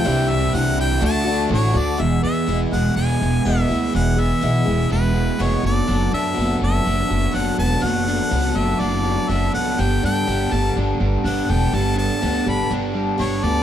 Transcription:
<<
  \new Staff \with { instrumentName = "Harmonica" } { \time 4/4 \key e \dorian \tempo 4 = 123 g''8 e''8 fis''8 g''8 a''4 cis''8 d''8 | e''8 e''4 fis''8 gis''4 e''4 | fis''8 e''4. b'4 cis''8 d''8~ | d''8 e''4 e''4. fis''8 a''8 |
fis''4. e''8 d''4 e''8 fis''8 | g''8 g''4 a''8 r4 fis''8 g''8 | a''8 a''4 b''8 r4 cis''8 d''8 | }
  \new Staff \with { instrumentName = "Grand piano" } { \time 4/4 \key e \dorian <d' e' g' c''>2 <d' fis' a' d''>2 | r1 | r1 | r1 |
r1 | r1 | r1 | }
  \new Staff \with { instrumentName = "Overdriven electric guitar" } { \time 4/4 \key e \dorian <c e g c' e'>4. <g c' e'>8 <d a d' fis'>8 <a d' fis'>8 <d a d' fis'>8 <a d' fis'>8 | e,8 b8 e'8 gis8 b8 gis8 b8 e'8 | e,8 b8 e'8 gis8 b8 gis8 b8 fis8 | fis8 d'8 b8 fis8 d'8 fis8 d'8 b8 |
fis8 d'8 b8 fis8 d'8 fis8 d'8 b8 | g8 d'8 b8 g8 d'8 g8 d'8 b8 | g8 d'8 b8 g8 d'8 g8 d'8 b8 | }
  \new Staff \with { instrumentName = "Twelve-string acoustic guitar" } { \time 4/4 \key e \dorian <c e g d' e'>8 <g d' e'>8 <e g d' e'>4 <d a d' fis'>8 <a d' fis'>8 <d a d' fis'>8 <a d' fis'>8 | <e, b, e gis b gis'>8 <e gis b gis'>8 <e, b, e gis b gis'>8 <e gis b gis'>8 <e gis b gis'>4 <e, b, e gis b gis'>8 <e gis b gis'>8 | <e, b, e gis b gis'>8 <e gis b gis'>8 <e, b, e gis b gis'>8 <e gis b gis'>8 <e gis b gis'>4 <e, b, e gis b gis'>8 <b d' a'>8 | <fis b d' a'>8 <b d' a'>8 <fis b d' a'>8 <b d' a'>8 <fis b d' a'>4 <fis b d' a'>8 <b d' a'>8 |
<fis b d' a'>8 <b d' a'>8 <fis b d' a'>8 <b d' a'>8 <fis b d' a'>4 <fis b d' a'>8 <b d' a'>8 | <g b d' a'>8 <b d' a'>8 <g b d' a'>8 <b d' a'>8 <g b d' a'>4 <g b d' a'>8 <b d' a'>8 | <g b d' a'>8 <b d' a'>8 <g b d' a'>8 <b d' a'>8 <g b d' a'>4 <g b d' a'>8 <b d' a'>8 | }
  \new Staff \with { instrumentName = "Upright bass" } { \clef bass \time 4/4 \key e \dorian c,4 c,4 d,4 a,,8 d,8 | e,,8 e,8 e,,8 e,,8 e,,8 e,,8 e,,8 d,8 | e,,4 b,,8 e,,8 e,,4 f,,8 fis,,8 | fis,,8 fis,8 fis,,8 fis,,8 fis,,8 fis,,8 fis,,8 e,,8 |
fis,,4 cis,8 fis,,8 fis,,4 fis,,8 cis,8 | g,,8 g,8 g,,8 g,,8 g,,8 g,,8 g,,8 e,,8 | g,,4 d,8 g,,8 g,,4 g,,8 d,8 | }
>>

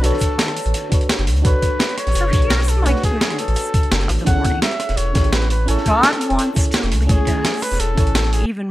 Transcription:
<<
  \new Staff \with { instrumentName = "Muted trumpet" } { \time 4/4 \key b \dorian \tempo 4 = 170 a'2. r4 | b'4. cis''2 a'8 | fis'8 gis'4 a'2 r8 | fis''4 e''4 cis''4 b'8 b'8 |
a'2~ a'8. r4 r16 | gis'4. b'8 a'4. gis'8 | }
  \new Staff \with { instrumentName = "FM electric piano" } { \time 4/4 \key b \dorian <d' fis' a' b' cis''>2~ <d' fis' a' b' cis''>8 <d' fis' a' b' cis''>4. | <d' fis' a' b' cis''>2~ <d' fis' a' b' cis''>8 <d' fis' a' b' cis''>4. | <a d' fis' b' cis''>2~ <a d' fis' b' cis''>8 r4. | <cis' e' gis' a' cis''>2~ <cis' e' gis' a' cis''>8 <cis' e' gis' a' cis''>4. |
<cis' e' a' cis'' gis''>2~ <cis' e' a' cis'' gis''>8 <cis' e' gis' a' cis''>4. | <a cis' e' gis' cis''>2~ <a cis' e' gis' cis''>8 <cis' e' a' cis'' gis''>4. | }
  \new Staff \with { instrumentName = "Sub bass" } { \clef bass \time 4/4 \key b \dorian b,,16 r4. a,,16 r4 r16 fis,,16 d,8 | b,,16 r4. a,,16 fis,,8 b,,4. | b,,16 r4. a,,16 r4 fis,,8 a,,16 r16 | a,,16 r4. e,,16 e,,8 a,,4. |
a,,16 r4. e,,16 r4 r16 e,,16 cis,8 | a,,16 r4. e,,16 e,,8 a,,4. | }
  \new DrumStaff \with { instrumentName = "Drums" } \drummode { \time 4/4 hh16 sn16 <hh bd>8 <hh sn>16 <hh ss>16 hh16 hh16 hh8 <hh bd>16 hh16 <hh sn>16 <hh sn>16 <hh hho>16 hh16 | <hh bd>8 <hh bd>8 <hh sn>16 hh16 <hh ss>16 <hh sn>16 hh8 <hh bd>16 hh16 <hh sn>16 <hh sn>16 <hh hho>8 | hh16 sn16 <hh bd>8 <hh sn>16 <hh ss>16 hh16 hh16 hh8 <hh bd>16 hh16 <hh sn>16 <hh sn>16 <hh hho>16 hh16 | <hh bd>8 <hh bd>8 <hh sn>16 hh16 <hh ss>16 <hh sn>16 hh8 <hh bd sn>16 hh16 <hh sn>16 <hh sn>16 <hh hho>8 |
hh16 sn16 <hh bd>8 <hh sn>16 <hh ss>16 hh16 hh16 hh8 <hh bd>16 hh16 <hh sn>16 <hh sn>16 <hh hho>16 hh16 | <hh bd>8 <hh bd>8 <hh sn>16 hh16 <hh ss>16 <hh sn>16 hh8 <hh bd>16 hh16 <hh sn>16 <hh sn>16 <hh hho>8 | }
>>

